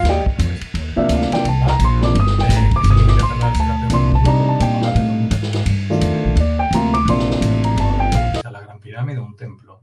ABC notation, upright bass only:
X:1
M:4/4
L:1/8
Q:"Swing" 1/4=171
K:Cdor
V:1 name="Upright bass" clef=bass
E,, z F,, z E,, z D,, z | C,,2 B,,,2 G,,,2 (3A,,, G,,, E,,, | G,,,2 B,,,2 D,,2 C,,2 | C,2 B,,2 A,,2 _A,,2 |
G,,2 (3F,, D,, B,,, E,,2 D,,2 | B,,,2 A,,,2 G,,,2 B,,, z |]